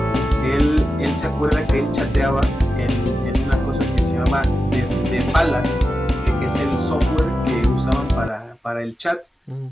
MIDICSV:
0, 0, Header, 1, 6, 480
1, 0, Start_track
1, 0, Tempo, 458365
1, 1769, Time_signature, 4, 2, 24, 8
1, 8669, End_track
2, 0, Start_track
2, 0, Title_t, "Horn section"
2, 0, Program_c, 0, 61
2, 0, Note_on_c, 0, 61, 74
2, 0, Note_on_c, 0, 64, 72
2, 0, Note_on_c, 0, 69, 110
2, 1080, Note_off_c, 0, 61, 0
2, 1080, Note_off_c, 0, 64, 0
2, 1118, Note_off_c, 0, 69, 0
2, 5621, Note_on_c, 0, 62, 68
2, 5623, Note_on_c, 0, 65, 69
2, 5631, Note_on_c, 0, 71, 91
2, 6066, Note_off_c, 0, 71, 0
2, 6075, Note_off_c, 0, 65, 0
2, 6081, Note_off_c, 0, 62, 0
2, 6087, Note_on_c, 0, 65, 73
2, 6093, Note_on_c, 0, 62, 68
2, 6100, Note_on_c, 0, 69, 93
2, 6568, Note_off_c, 0, 62, 0
2, 6574, Note_off_c, 0, 69, 0
2, 6579, Note_on_c, 0, 59, 67
2, 6581, Note_on_c, 0, 62, 67
2, 6599, Note_on_c, 0, 67, 92
2, 7006, Note_off_c, 0, 65, 0
2, 7064, Note_off_c, 0, 67, 0
2, 7079, Note_on_c, 0, 65, 80
2, 7357, Note_off_c, 0, 59, 0
2, 7364, Note_off_c, 0, 65, 0
2, 7366, Note_on_c, 0, 55, 71
2, 7369, Note_on_c, 0, 59, 64
2, 7378, Note_on_c, 0, 64, 91
2, 7493, Note_off_c, 0, 62, 0
2, 7844, Note_off_c, 0, 64, 0
2, 7853, Note_on_c, 0, 69, 78
2, 8016, Note_on_c, 0, 67, 80
2, 8021, Note_off_c, 0, 69, 0
2, 8277, Note_off_c, 0, 55, 0
2, 8279, Note_off_c, 0, 59, 0
2, 8295, Note_on_c, 0, 59, 51
2, 8300, Note_on_c, 0, 55, 59
2, 8313, Note_off_c, 0, 67, 0
2, 8314, Note_on_c, 0, 64, 73
2, 8669, Note_off_c, 0, 55, 0
2, 8669, Note_off_c, 0, 59, 0
2, 8669, Note_off_c, 0, 64, 0
2, 8669, End_track
3, 0, Start_track
3, 0, Title_t, "Tine electric piano"
3, 0, Program_c, 1, 4
3, 0, Note_on_c, 1, 45, 65
3, 0, Note_on_c, 1, 57, 84
3, 0, Note_on_c, 1, 64, 89
3, 0, Note_on_c, 1, 67, 88
3, 0, Note_on_c, 1, 73, 94
3, 178, Note_off_c, 1, 57, 0
3, 180, Note_off_c, 1, 64, 0
3, 180, Note_off_c, 1, 67, 0
3, 182, Note_off_c, 1, 73, 0
3, 328, Note_on_c, 1, 57, 79
3, 329, Note_on_c, 1, 67, 70
3, 331, Note_on_c, 1, 64, 66
3, 338, Note_on_c, 1, 73, 81
3, 590, Note_off_c, 1, 45, 0
3, 655, Note_off_c, 1, 57, 0
3, 656, Note_off_c, 1, 67, 0
3, 657, Note_off_c, 1, 64, 0
3, 660, Note_off_c, 1, 73, 0
3, 798, Note_on_c, 1, 57, 79
3, 801, Note_on_c, 1, 64, 62
3, 805, Note_on_c, 1, 67, 64
3, 809, Note_on_c, 1, 76, 88
3, 1111, Note_on_c, 1, 81, 64
3, 1130, Note_off_c, 1, 57, 0
3, 1132, Note_off_c, 1, 64, 0
3, 1134, Note_off_c, 1, 67, 0
3, 1135, Note_off_c, 1, 76, 0
3, 1278, Note_off_c, 1, 81, 0
3, 1289, Note_on_c, 1, 79, 68
3, 1292, Note_on_c, 1, 85, 58
3, 1299, Note_on_c, 1, 81, 53
3, 1568, Note_off_c, 1, 79, 0
3, 1575, Note_off_c, 1, 85, 0
3, 1579, Note_off_c, 1, 81, 0
3, 1595, Note_on_c, 1, 79, 64
3, 1597, Note_on_c, 1, 76, 64
3, 1763, Note_on_c, 1, 57, 117
3, 1766, Note_on_c, 1, 45, 77
3, 1766, Note_on_c, 1, 62, 112
3, 1769, Note_on_c, 1, 65, 107
3, 1774, Note_on_c, 1, 72, 126
3, 2047, Note_off_c, 1, 79, 0
3, 2051, Note_off_c, 1, 76, 0
3, 2092, Note_off_c, 1, 57, 0
3, 2094, Note_off_c, 1, 62, 0
3, 2095, Note_off_c, 1, 65, 0
3, 2098, Note_off_c, 1, 72, 0
3, 2243, Note_on_c, 1, 57, 74
3, 2246, Note_on_c, 1, 62, 69
3, 2247, Note_on_c, 1, 65, 76
3, 2253, Note_on_c, 1, 72, 84
3, 2505, Note_off_c, 1, 45, 0
3, 2572, Note_off_c, 1, 57, 0
3, 2573, Note_off_c, 1, 62, 0
3, 2574, Note_off_c, 1, 65, 0
3, 2577, Note_off_c, 1, 72, 0
3, 2727, Note_on_c, 1, 57, 71
3, 2729, Note_on_c, 1, 65, 66
3, 2733, Note_on_c, 1, 43, 58
3, 2738, Note_on_c, 1, 67, 67
3, 2739, Note_on_c, 1, 72, 78
3, 3054, Note_off_c, 1, 57, 0
3, 3055, Note_off_c, 1, 65, 0
3, 3059, Note_off_c, 1, 67, 0
3, 3060, Note_off_c, 1, 72, 0
3, 3198, Note_on_c, 1, 57, 79
3, 3202, Note_on_c, 1, 65, 69
3, 3206, Note_on_c, 1, 67, 76
3, 3208, Note_on_c, 1, 72, 84
3, 3468, Note_off_c, 1, 43, 0
3, 3529, Note_off_c, 1, 57, 0
3, 3531, Note_off_c, 1, 65, 0
3, 3533, Note_off_c, 1, 67, 0
3, 3534, Note_off_c, 1, 72, 0
3, 3684, Note_on_c, 1, 55, 111
3, 3687, Note_on_c, 1, 60, 98
3, 3689, Note_on_c, 1, 43, 76
3, 3691, Note_on_c, 1, 64, 100
3, 3695, Note_on_c, 1, 72, 121
3, 4012, Note_off_c, 1, 55, 0
3, 4013, Note_off_c, 1, 60, 0
3, 4015, Note_off_c, 1, 64, 0
3, 4017, Note_off_c, 1, 72, 0
3, 4168, Note_on_c, 1, 55, 80
3, 4170, Note_on_c, 1, 60, 72
3, 4174, Note_on_c, 1, 64, 67
3, 4176, Note_on_c, 1, 71, 85
3, 4425, Note_off_c, 1, 43, 0
3, 4473, Note_on_c, 1, 81, 68
3, 4494, Note_off_c, 1, 55, 0
3, 4495, Note_off_c, 1, 60, 0
3, 4496, Note_off_c, 1, 64, 0
3, 4498, Note_off_c, 1, 71, 0
3, 4637, Note_off_c, 1, 81, 0
3, 4645, Note_on_c, 1, 55, 77
3, 4647, Note_on_c, 1, 62, 60
3, 4650, Note_on_c, 1, 43, 60
3, 4651, Note_on_c, 1, 65, 66
3, 4654, Note_on_c, 1, 71, 70
3, 4654, Note_on_c, 1, 79, 56
3, 4929, Note_off_c, 1, 79, 0
3, 4953, Note_on_c, 1, 76, 58
3, 4972, Note_off_c, 1, 55, 0
3, 4973, Note_off_c, 1, 62, 0
3, 4975, Note_off_c, 1, 65, 0
3, 4977, Note_off_c, 1, 71, 0
3, 5117, Note_off_c, 1, 76, 0
3, 5134, Note_on_c, 1, 55, 83
3, 5134, Note_on_c, 1, 62, 70
3, 5135, Note_on_c, 1, 74, 56
3, 5138, Note_on_c, 1, 65, 67
3, 5139, Note_on_c, 1, 71, 78
3, 5386, Note_off_c, 1, 43, 0
3, 5457, Note_off_c, 1, 55, 0
3, 5457, Note_off_c, 1, 62, 0
3, 5459, Note_off_c, 1, 65, 0
3, 5459, Note_off_c, 1, 71, 0
3, 5578, Note_off_c, 1, 74, 0
3, 5605, Note_on_c, 1, 55, 89
3, 5608, Note_on_c, 1, 62, 82
3, 5612, Note_on_c, 1, 65, 80
3, 5618, Note_on_c, 1, 74, 103
3, 5932, Note_off_c, 1, 55, 0
3, 5934, Note_off_c, 1, 62, 0
3, 5936, Note_off_c, 1, 65, 0
3, 5939, Note_off_c, 1, 74, 0
3, 6092, Note_on_c, 1, 62, 54
3, 6093, Note_on_c, 1, 55, 67
3, 6096, Note_on_c, 1, 65, 60
3, 6099, Note_on_c, 1, 71, 71
3, 6416, Note_off_c, 1, 62, 0
3, 6417, Note_off_c, 1, 55, 0
3, 6418, Note_off_c, 1, 65, 0
3, 6420, Note_off_c, 1, 71, 0
3, 6566, Note_on_c, 1, 55, 61
3, 6566, Note_on_c, 1, 62, 49
3, 6568, Note_on_c, 1, 43, 52
3, 6569, Note_on_c, 1, 65, 50
3, 6573, Note_on_c, 1, 71, 64
3, 6893, Note_off_c, 1, 55, 0
3, 6894, Note_off_c, 1, 62, 0
3, 6895, Note_off_c, 1, 65, 0
3, 6897, Note_off_c, 1, 71, 0
3, 7041, Note_on_c, 1, 55, 68
3, 7044, Note_on_c, 1, 62, 55
3, 7048, Note_on_c, 1, 65, 61
3, 7049, Note_on_c, 1, 71, 73
3, 7306, Note_off_c, 1, 43, 0
3, 7371, Note_off_c, 1, 55, 0
3, 7373, Note_off_c, 1, 62, 0
3, 7375, Note_off_c, 1, 65, 0
3, 7376, Note_off_c, 1, 71, 0
3, 7512, Note_on_c, 1, 55, 92
3, 7515, Note_on_c, 1, 60, 88
3, 7517, Note_on_c, 1, 64, 90
3, 7517, Note_on_c, 1, 71, 97
3, 7518, Note_on_c, 1, 48, 67
3, 7847, Note_off_c, 1, 55, 0
3, 7849, Note_off_c, 1, 60, 0
3, 7850, Note_off_c, 1, 64, 0
3, 7850, Note_off_c, 1, 71, 0
3, 7997, Note_on_c, 1, 55, 70
3, 8002, Note_on_c, 1, 60, 59
3, 8003, Note_on_c, 1, 64, 57
3, 8012, Note_on_c, 1, 71, 72
3, 8262, Note_off_c, 1, 48, 0
3, 8330, Note_off_c, 1, 55, 0
3, 8333, Note_off_c, 1, 60, 0
3, 8334, Note_off_c, 1, 64, 0
3, 8338, Note_off_c, 1, 71, 0
3, 8476, Note_on_c, 1, 55, 54
3, 8481, Note_on_c, 1, 60, 57
3, 8486, Note_on_c, 1, 64, 58
3, 8486, Note_on_c, 1, 74, 64
3, 8669, Note_off_c, 1, 55, 0
3, 8669, Note_off_c, 1, 60, 0
3, 8669, Note_off_c, 1, 64, 0
3, 8669, Note_off_c, 1, 74, 0
3, 8669, End_track
4, 0, Start_track
4, 0, Title_t, "Tonewheel organ"
4, 0, Program_c, 2, 16
4, 0, Note_on_c, 2, 55, 52
4, 0, Note_on_c, 2, 61, 46
4, 0, Note_on_c, 2, 64, 46
4, 0, Note_on_c, 2, 69, 54
4, 1734, Note_off_c, 2, 64, 0
4, 1737, Note_off_c, 2, 55, 0
4, 1737, Note_off_c, 2, 61, 0
4, 1738, Note_off_c, 2, 69, 0
4, 1770, Note_on_c, 2, 60, 62
4, 1770, Note_on_c, 2, 69, 68
4, 1775, Note_on_c, 2, 53, 66
4, 1776, Note_on_c, 2, 62, 61
4, 2258, Note_on_c, 2, 74, 66
4, 2538, Note_off_c, 2, 74, 0
4, 2552, Note_on_c, 2, 72, 64
4, 2709, Note_off_c, 2, 60, 0
4, 2709, Note_off_c, 2, 69, 0
4, 2712, Note_off_c, 2, 53, 0
4, 2712, Note_off_c, 2, 62, 0
4, 2734, Note_on_c, 2, 57, 69
4, 2738, Note_on_c, 2, 60, 66
4, 2739, Note_on_c, 2, 67, 78
4, 2744, Note_on_c, 2, 53, 73
4, 3006, Note_off_c, 2, 72, 0
4, 3031, Note_on_c, 2, 69, 63
4, 3201, Note_off_c, 2, 69, 0
4, 3222, Note_on_c, 2, 74, 63
4, 3500, Note_off_c, 2, 74, 0
4, 3532, Note_on_c, 2, 72, 57
4, 3671, Note_off_c, 2, 57, 0
4, 3673, Note_off_c, 2, 60, 0
4, 3673, Note_off_c, 2, 67, 0
4, 3676, Note_off_c, 2, 53, 0
4, 3718, Note_on_c, 2, 55, 59
4, 3719, Note_on_c, 2, 67, 70
4, 3720, Note_on_c, 2, 52, 63
4, 3721, Note_on_c, 2, 60, 57
4, 3976, Note_off_c, 2, 72, 0
4, 4640, Note_off_c, 2, 67, 0
4, 4643, Note_off_c, 2, 55, 0
4, 4644, Note_off_c, 2, 52, 0
4, 4645, Note_off_c, 2, 60, 0
4, 4647, Note_on_c, 2, 59, 63
4, 4653, Note_on_c, 2, 53, 74
4, 4653, Note_on_c, 2, 67, 80
4, 4658, Note_on_c, 2, 62, 61
4, 7487, Note_off_c, 2, 59, 0
4, 7490, Note_off_c, 2, 53, 0
4, 7490, Note_off_c, 2, 67, 0
4, 7492, Note_off_c, 2, 62, 0
4, 7524, Note_on_c, 2, 52, 52
4, 7525, Note_on_c, 2, 67, 61
4, 7528, Note_on_c, 2, 59, 49
4, 7530, Note_on_c, 2, 48, 55
4, 8669, Note_off_c, 2, 48, 0
4, 8669, Note_off_c, 2, 52, 0
4, 8669, Note_off_c, 2, 59, 0
4, 8669, Note_off_c, 2, 67, 0
4, 8669, End_track
5, 0, Start_track
5, 0, Title_t, "Fingered electric bass"
5, 0, Program_c, 3, 33
5, 0, Note_on_c, 3, 33, 93
5, 105, Note_off_c, 3, 33, 0
5, 146, Note_on_c, 3, 35, 77
5, 301, Note_off_c, 3, 35, 0
5, 329, Note_on_c, 3, 37, 89
5, 737, Note_off_c, 3, 37, 0
5, 814, Note_on_c, 3, 40, 92
5, 1220, Note_off_c, 3, 40, 0
5, 1291, Note_on_c, 3, 37, 79
5, 1545, Note_off_c, 3, 37, 0
5, 1595, Note_on_c, 3, 33, 80
5, 1746, Note_off_c, 3, 33, 0
5, 1772, Note_on_c, 3, 33, 112
5, 2025, Note_off_c, 3, 33, 0
5, 2066, Note_on_c, 3, 35, 86
5, 2220, Note_off_c, 3, 35, 0
5, 2251, Note_on_c, 3, 36, 83
5, 2657, Note_off_c, 3, 36, 0
5, 2726, Note_on_c, 3, 31, 88
5, 3134, Note_off_c, 3, 31, 0
5, 3202, Note_on_c, 3, 35, 85
5, 3459, Note_off_c, 3, 35, 0
5, 3511, Note_on_c, 3, 29, 84
5, 3662, Note_off_c, 3, 29, 0
5, 3686, Note_on_c, 3, 31, 101
5, 3941, Note_off_c, 3, 31, 0
5, 3979, Note_on_c, 3, 36, 75
5, 4135, Note_off_c, 3, 36, 0
5, 4165, Note_on_c, 3, 40, 77
5, 4574, Note_off_c, 3, 40, 0
5, 4650, Note_on_c, 3, 31, 84
5, 5057, Note_off_c, 3, 31, 0
5, 5127, Note_on_c, 3, 35, 76
5, 5382, Note_off_c, 3, 35, 0
5, 5428, Note_on_c, 3, 29, 67
5, 5580, Note_off_c, 3, 29, 0
5, 5608, Note_on_c, 3, 31, 99
5, 5862, Note_off_c, 3, 31, 0
5, 5911, Note_on_c, 3, 35, 80
5, 6062, Note_off_c, 3, 35, 0
5, 6084, Note_on_c, 3, 36, 80
5, 6494, Note_off_c, 3, 36, 0
5, 6567, Note_on_c, 3, 38, 75
5, 6975, Note_off_c, 3, 38, 0
5, 7037, Note_on_c, 3, 40, 82
5, 7297, Note_off_c, 3, 40, 0
5, 7346, Note_on_c, 3, 35, 81
5, 7501, Note_off_c, 3, 35, 0
5, 7520, Note_on_c, 3, 36, 105
5, 7779, Note_off_c, 3, 36, 0
5, 7825, Note_on_c, 3, 38, 70
5, 7980, Note_off_c, 3, 38, 0
5, 8001, Note_on_c, 3, 36, 69
5, 8413, Note_off_c, 3, 36, 0
5, 8481, Note_on_c, 3, 31, 79
5, 8669, Note_off_c, 3, 31, 0
5, 8669, End_track
6, 0, Start_track
6, 0, Title_t, "Drums"
6, 152, Note_on_c, 9, 38, 102
6, 158, Note_on_c, 9, 42, 74
6, 256, Note_off_c, 9, 38, 0
6, 263, Note_off_c, 9, 42, 0
6, 330, Note_on_c, 9, 36, 78
6, 338, Note_on_c, 9, 42, 92
6, 435, Note_off_c, 9, 36, 0
6, 442, Note_off_c, 9, 42, 0
6, 627, Note_on_c, 9, 36, 87
6, 637, Note_on_c, 9, 38, 102
6, 641, Note_on_c, 9, 42, 65
6, 731, Note_off_c, 9, 36, 0
6, 741, Note_off_c, 9, 38, 0
6, 746, Note_off_c, 9, 42, 0
6, 812, Note_on_c, 9, 36, 87
6, 821, Note_on_c, 9, 42, 88
6, 916, Note_off_c, 9, 36, 0
6, 926, Note_off_c, 9, 42, 0
6, 1110, Note_on_c, 9, 38, 88
6, 1116, Note_on_c, 9, 42, 60
6, 1214, Note_off_c, 9, 38, 0
6, 1221, Note_off_c, 9, 42, 0
6, 1284, Note_on_c, 9, 42, 78
6, 1389, Note_off_c, 9, 42, 0
6, 1584, Note_on_c, 9, 42, 57
6, 1589, Note_on_c, 9, 38, 97
6, 1596, Note_on_c, 9, 36, 82
6, 1688, Note_off_c, 9, 42, 0
6, 1693, Note_off_c, 9, 38, 0
6, 1701, Note_off_c, 9, 36, 0
6, 1772, Note_on_c, 9, 36, 90
6, 1773, Note_on_c, 9, 42, 80
6, 1877, Note_off_c, 9, 36, 0
6, 1878, Note_off_c, 9, 42, 0
6, 2070, Note_on_c, 9, 38, 105
6, 2077, Note_on_c, 9, 42, 62
6, 2175, Note_off_c, 9, 38, 0
6, 2182, Note_off_c, 9, 42, 0
6, 2248, Note_on_c, 9, 36, 78
6, 2256, Note_on_c, 9, 42, 93
6, 2353, Note_off_c, 9, 36, 0
6, 2360, Note_off_c, 9, 42, 0
6, 2542, Note_on_c, 9, 36, 88
6, 2545, Note_on_c, 9, 38, 104
6, 2549, Note_on_c, 9, 42, 67
6, 2646, Note_off_c, 9, 36, 0
6, 2649, Note_off_c, 9, 38, 0
6, 2654, Note_off_c, 9, 42, 0
6, 2727, Note_on_c, 9, 36, 89
6, 2730, Note_on_c, 9, 42, 87
6, 2832, Note_off_c, 9, 36, 0
6, 2835, Note_off_c, 9, 42, 0
6, 3025, Note_on_c, 9, 38, 93
6, 3031, Note_on_c, 9, 42, 65
6, 3129, Note_off_c, 9, 38, 0
6, 3136, Note_off_c, 9, 42, 0
6, 3203, Note_on_c, 9, 42, 76
6, 3308, Note_off_c, 9, 42, 0
6, 3502, Note_on_c, 9, 42, 57
6, 3507, Note_on_c, 9, 38, 88
6, 3513, Note_on_c, 9, 36, 75
6, 3607, Note_off_c, 9, 42, 0
6, 3611, Note_off_c, 9, 38, 0
6, 3618, Note_off_c, 9, 36, 0
6, 3689, Note_on_c, 9, 36, 96
6, 3690, Note_on_c, 9, 42, 80
6, 3794, Note_off_c, 9, 36, 0
6, 3795, Note_off_c, 9, 42, 0
6, 3987, Note_on_c, 9, 38, 99
6, 3993, Note_on_c, 9, 42, 68
6, 4091, Note_off_c, 9, 38, 0
6, 4098, Note_off_c, 9, 42, 0
6, 4167, Note_on_c, 9, 36, 79
6, 4172, Note_on_c, 9, 42, 89
6, 4272, Note_off_c, 9, 36, 0
6, 4277, Note_off_c, 9, 42, 0
6, 4463, Note_on_c, 9, 36, 86
6, 4473, Note_on_c, 9, 38, 113
6, 4478, Note_on_c, 9, 42, 61
6, 4568, Note_off_c, 9, 36, 0
6, 4578, Note_off_c, 9, 38, 0
6, 4582, Note_off_c, 9, 42, 0
6, 4649, Note_on_c, 9, 36, 78
6, 4654, Note_on_c, 9, 42, 87
6, 4753, Note_off_c, 9, 36, 0
6, 4758, Note_off_c, 9, 42, 0
6, 4945, Note_on_c, 9, 38, 93
6, 4952, Note_on_c, 9, 42, 62
6, 5050, Note_off_c, 9, 38, 0
6, 5057, Note_off_c, 9, 42, 0
6, 5131, Note_on_c, 9, 38, 52
6, 5236, Note_off_c, 9, 38, 0
6, 5285, Note_on_c, 9, 38, 58
6, 5390, Note_off_c, 9, 38, 0
6, 5433, Note_on_c, 9, 38, 72
6, 5527, Note_off_c, 9, 38, 0
6, 5527, Note_on_c, 9, 38, 81
6, 5611, Note_on_c, 9, 36, 87
6, 5614, Note_on_c, 9, 42, 78
6, 5632, Note_off_c, 9, 38, 0
6, 5715, Note_off_c, 9, 36, 0
6, 5719, Note_off_c, 9, 42, 0
6, 5911, Note_on_c, 9, 38, 103
6, 5918, Note_on_c, 9, 42, 67
6, 6016, Note_off_c, 9, 38, 0
6, 6023, Note_off_c, 9, 42, 0
6, 6086, Note_on_c, 9, 36, 82
6, 6095, Note_on_c, 9, 42, 86
6, 6191, Note_off_c, 9, 36, 0
6, 6200, Note_off_c, 9, 42, 0
6, 6380, Note_on_c, 9, 36, 87
6, 6387, Note_on_c, 9, 38, 110
6, 6392, Note_on_c, 9, 42, 65
6, 6484, Note_off_c, 9, 36, 0
6, 6492, Note_off_c, 9, 38, 0
6, 6497, Note_off_c, 9, 42, 0
6, 6565, Note_on_c, 9, 36, 81
6, 6570, Note_on_c, 9, 42, 87
6, 6669, Note_off_c, 9, 36, 0
6, 6675, Note_off_c, 9, 42, 0
6, 6861, Note_on_c, 9, 38, 94
6, 6868, Note_on_c, 9, 42, 63
6, 6966, Note_off_c, 9, 38, 0
6, 6973, Note_off_c, 9, 42, 0
6, 7039, Note_on_c, 9, 42, 68
6, 7144, Note_off_c, 9, 42, 0
6, 7334, Note_on_c, 9, 42, 58
6, 7339, Note_on_c, 9, 38, 82
6, 7348, Note_on_c, 9, 36, 70
6, 7439, Note_off_c, 9, 42, 0
6, 7444, Note_off_c, 9, 38, 0
6, 7452, Note_off_c, 9, 36, 0
6, 7523, Note_on_c, 9, 36, 97
6, 7524, Note_on_c, 9, 42, 76
6, 7628, Note_off_c, 9, 36, 0
6, 7629, Note_off_c, 9, 42, 0
6, 7821, Note_on_c, 9, 38, 94
6, 7827, Note_on_c, 9, 42, 67
6, 7925, Note_off_c, 9, 38, 0
6, 7932, Note_off_c, 9, 42, 0
6, 8001, Note_on_c, 9, 36, 78
6, 8006, Note_on_c, 9, 42, 80
6, 8105, Note_off_c, 9, 36, 0
6, 8110, Note_off_c, 9, 42, 0
6, 8295, Note_on_c, 9, 36, 83
6, 8301, Note_on_c, 9, 38, 111
6, 8305, Note_on_c, 9, 42, 62
6, 8400, Note_off_c, 9, 36, 0
6, 8405, Note_off_c, 9, 38, 0
6, 8410, Note_off_c, 9, 42, 0
6, 8482, Note_on_c, 9, 36, 90
6, 8485, Note_on_c, 9, 42, 94
6, 8587, Note_off_c, 9, 36, 0
6, 8590, Note_off_c, 9, 42, 0
6, 8669, End_track
0, 0, End_of_file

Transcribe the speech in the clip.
él, él se acuerda que él chateaba en, en una cosa que se llamaba de, de, Palas, que es el software que usaban para, para el chat, mm.